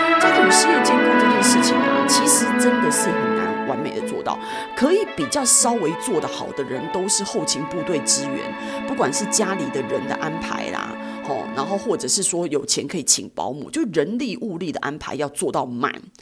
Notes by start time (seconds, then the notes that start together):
Already playing: E4 G#4 E5 E6
0.21 D2 D3 A3 D4 F#4 F#5 F#6
0.47 A4 A5 A6
0.74 D2 D3 G#3 B3 D4 E4 B4 B5
1.01 E4
1.28 C#2 C#3 A3 E4 G#4
1.54 F#4
1.80 E1 E2 G#3 C#4 D4 C#5 C#6
2.07 B3 B4 B5
2.34 A1 A2 A3 B3 C#4 E4 B4 B5
2.89 A3 C#4 A4 A5
3.99 A2 B4
4.28 A4
4.53 C#4 G4 E5
4.81 C#5
5.07 C#4 G4 E5
5.20 D5
5.34 C#5
5.61 A2 B4
5.90 A4
6.16 D4 F#4 C#5 F#5
6.46 B4
6.74 D4 F#4 A4 F#5
7.34 A2 C#4 E4 C#5 A5